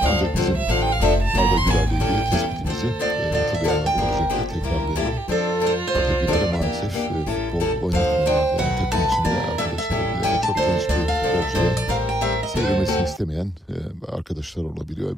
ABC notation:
X:1
M:4/4
L:1/16
Q:"Swing" 1/4=182
K:Aphr
V:1 name="Steel-string acoustic guitar"
z16 | z16 | [K:Dm] c4 d4 d2 e2 f2 g2- | g6 z8 z2 |
A4 c2 c6 d2 e2- | e6 z8 z2 | f4 g4 ^f4 a2 =b2 | d4 e2 e6 g2 a2 |
c4 d2 f4 e2 c2 d2 | f2 g2 e2 _e2 c6 z2 |]
V:2 name="Violin"
f2 A2 c2 e2 (3f2 g2 f2 e2 a2 | b2 c'2 _a2 g8- g z | [K:Dm] A16 | B4 G2 A2 B4 A2 G2 |
F16 | G4 G4 A6 z2 | c8 =B8 | B4 A4 G8 |
A16 | B8 A4 G4 |]
V:3 name="Steel-string acoustic guitar"
[D,F,CDA]2 z2 [D,F,CDA]2 z2 [D,F,CDA]2 z2 [D,F,CDA]2 z2 | [_D,_F,B,_D_G]2 z2 [D,F,B,DG]2 z2 [E,=G,^CEA]2 z2 [E,G,CEA]2 z2 | [K:Dm] [D,F,CDA]2 z2 [D,F,CDA]2 z2 [D,F,CDA]2 z2 [D,F,CDA]2 z2 | [D,F,B,DG]2 z2 [D,F,B,DG]2 z2 [C,G,B,EG]2 z2 [C,G,B,EG]2 z2 |
[F,CDA]2 z2 [F,CDA]2 z2 [F,CDA]2 z2 [F,CDA]2 z2 | [E,B,DG]2 z2 [E,B,DG]2 z2 [E,G,^CEA]2 z2 [E,G,CEA]2 z2 | [D,F,CDA]2 z2 [D,F,CDA]2 z2 [=B,,^F,A,^D^F]2 z2 [B,,F,A,DF]2 z2 | [E,B,DG]2 z2 [E,B,DG]2 z2 [E,G,^CEA]2 z2 [E,G,CEA]2 z2 |
[D,F,CDA]2 z2 [D,F,CDA]2 z2 [D,F,CDA]2 z2 [D,F,CDA]2 z2 | [_E,G,CGA]2 z2 [E,G,CGA]2 z2 [D,A,C^FA]2 z2 [D,A,CFA]2 z2 |]
V:4 name="Upright bass" clef=bass
D,,4 C,,4 A,,,4 F,,,4 | _G,,,4 _A,,,4 =A,,,4 E,,4 | [K:Dm] D,,8 A,,,8 | G,,,8 C,,8 |
F,,8 C,,4 D,,4 | E,,8 A,,,8 | D,,8 =B,,,8 | E,,8 A,,,8 |
D,,4 D,,4 C,,4 B,,,4 | A,,,8 D,,8 |]